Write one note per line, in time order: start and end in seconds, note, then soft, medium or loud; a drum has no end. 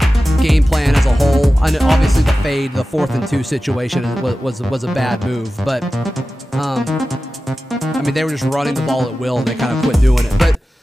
0.01 kick loud
0.01 snare loud
0.01 clap loud
0.01 closed hi-hat medium
0.01 shaker soft
0.01 shaker medium
0.14 0.44 C2 loud
0.14 0.21 A#3 medium
0.14 snare loud
0.14 closed hi-hat soft
0.14 shaker medium
0.25 0.36 D#3 medium
0.25 open hi-hat loud
0.25 shaker medium
0.38 0.42 C4 loud
0.38 closed hi-hat soft
0.38 shaker soft
0.49 0.79 C2 loud
0.49 0.53 C3 medium
0.49 kick loud
0.49 closed hi-hat loud
0.49 shaker soft
0.49 shaker medium
0.62 closed hi-hat soft
0.72 finger snap medium
0.72 open hi-hat loud
0.72 shaker medium
0.86 1.01 G1 loud
0.86 0.92 C3 medium
0.86 closed hi-hat soft
0.86 mid tom medium
0.86 shaker soft
0.96 kick loud
0.96 snare loud
0.96 clap loud
0.96 closed hi-hat loud
0.96 shaker soft
0.96 shaker medium
1.09 1.38 C2 loud
1.09 1.15 A#3 medium
1.09 closed hi-hat soft
1.20 1.30 D#3 medium
1.20 mid tom medium
1.20 open hi-hat loud
1.20 shaker medium
1.33 1.36 C4 loud
1.33 closed hi-hat soft
1.33 shaker soft
1.44 1.73 C2 medium
1.44 1.48 C3 medium
1.44 kick loud
1.44 closed hi-hat loud
1.44 shaker soft
1.44 shaker medium
1.56 closed hi-hat soft
1.67 snare loud
1.67 open hi-hat loud
1.67 shaker medium
1.80 1.87 C2 medium
1.80 2.05 C4 medium
1.80 snare loud
1.80 closed hi-hat soft
1.80 shaker medium
1.80 shaker soft
1.90 kick loud
1.90 snare loud
1.90 clap loud
1.90 open hi-hat medium
1.90 shaker medium
1.90 shaker soft
2.03 2.33 C2 loud
2.03 2.10 G3 medium
2.03 kick medium
2.03 snare loud
2.03 clap medium
2.03 closed hi-hat soft
2.03 shaker medium
2.14 2.19 C3 medium
2.14 snare loud
2.14 mid tom medium
2.14 open hi-hat loud
2.14 shaker medium
2.27 2.31 C4 medium
2.27 kick medium
2.27 snare loud
2.27 clap loud
2.27 closed hi-hat soft
2.27 shaker soft
2.27 shaker medium
2.38 2.42 G2 medium
2.38 closed hi-hat medium
2.38 shaker soft
2.51 closed hi-hat soft
2.62 shaker medium
2.74 2.80 G2 medium
2.85 closed hi-hat medium
2.85 shaker soft
2.98 3.04 F3 medium
3.09 3.19 A#2 medium
3.09 closed hi-hat medium
3.09 shaker medium
3.22 3.25 G3 medium
3.33 3.37 G2 medium
3.33 closed hi-hat medium
3.45 closed hi-hat soft
3.56 closed hi-hat medium
3.56 shaker medium
3.69 3.75 G2 medium
3.69 closed hi-hat soft
3.69 shaker soft
3.80 closed hi-hat medium
3.80 shaker soft
3.93 3.99 F3 medium
4.03 4.14 A#2 medium
4.03 closed hi-hat medium
4.03 shaker medium
4.16 4.20 G3 medium
4.16 closed hi-hat soft
4.16 shaker soft
4.27 4.31 G2 medium
4.27 closed hi-hat medium
4.27 shaker soft
4.40 closed hi-hat soft
4.51 closed hi-hat soft
4.51 shaker medium
4.63 4.69 G2 medium
4.63 closed hi-hat soft
4.63 shaker soft
4.74 closed hi-hat medium
4.74 shaker soft
4.87 4.93 F3 medium
4.87 closed hi-hat soft
4.98 5.08 A#2 medium
4.98 closed hi-hat medium
4.98 shaker medium
5.11 5.14 G3 loud
5.11 closed hi-hat soft
5.11 shaker soft
5.21 5.26 G2 medium
5.21 closed hi-hat medium
5.21 shaker soft
5.34 closed hi-hat soft
5.45 closed hi-hat medium
5.45 shaker medium
5.58 5.64 G2 medium
5.58 closed hi-hat soft
5.58 shaker soft
5.69 closed hi-hat medium
5.69 shaker soft
5.82 5.88 F3 medium
5.82 closed hi-hat soft
5.92 6.03 A#2 medium
5.92 closed hi-hat medium
5.92 shaker medium
6.05 6.09 G3 loud
6.05 closed hi-hat soft
6.05 shaker soft
6.16 6.20 C3 medium
6.16 closed hi-hat medium
6.16 shaker soft
6.29 closed hi-hat soft
6.40 closed hi-hat soft
6.40 shaker medium
6.53 6.58 C3 medium
6.53 closed hi-hat soft
6.53 shaker soft
6.63 closed hi-hat medium
6.63 shaker soft
6.76 6.82 A#3 medium
6.76 closed hi-hat soft
6.87 6.97 D#3 medium
6.87 closed hi-hat medium
6.87 shaker medium
7.00 7.03 C4 loud
7.00 closed hi-hat soft
7.00 shaker soft
7.11 7.15 C3 medium
7.11 closed hi-hat medium
7.11 shaker soft
7.23 closed hi-hat soft
7.34 closed hi-hat medium
7.34 shaker medium
7.47 7.53 C3 medium
7.47 closed hi-hat soft
7.47 shaker soft
7.58 closed hi-hat medium
7.58 shaker soft
7.70 7.77 A#3 medium
7.70 closed hi-hat soft
7.81 7.92 D#3 medium
7.81 closed hi-hat medium
7.81 shaker medium
7.94 7.98 C4 loud
7.94 closed hi-hat soft
7.94 shaker soft
8.05 8.09 C3 medium
8.05 closed hi-hat medium
8.05 shaker soft
8.18 closed hi-hat soft
8.29 closed hi-hat soft
8.29 shaker medium
8.41 8.47 C3 medium
8.41 closed hi-hat soft
8.41 shaker soft
8.52 closed hi-hat medium
8.52 shaker soft
8.65 8.71 A#3 medium
8.65 closed hi-hat soft
8.76 8.86 D#3 medium
8.76 closed hi-hat medium
8.76 shaker medium
8.88 8.92 C4 loud
8.88 closed hi-hat soft
8.88 shaker soft
9.00 9.04 C3 medium
9.36 9.42 C3 medium
9.47 snare medium
9.59 9.66 A#3 medium
9.59 snare medium
9.70 9.81 D#3 medium
9.83 9.87 C4 loud
9.83 snare medium
9.94 10.24 G1 loud
9.94 9.98 G2 medium
9.94 kick loud
9.94 closed hi-hat loud
9.94 crash loud
9.94 shaker medium
9.94 shaker soft
10.07 closed hi-hat soft
10.18 finger snap medium
10.18 open hi-hat loud
10.18 shaker medium
10.30 10.46 D1 loud
10.30 10.36 G2 medium
10.30 closed hi-hat soft
10.30 shaker soft
10.41 finger snap medium
10.41 kick loud
10.41 snare loud
10.41 clap loud
10.41 closed hi-hat loud
10.41 shaker soft
10.41 shaker medium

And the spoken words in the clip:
game plan as a whole. And obviously, the fade, the fourth and two situation is, was, was was a bad move. But, um, I mean, they were just running the ball at will, and they kind of quit doing it. But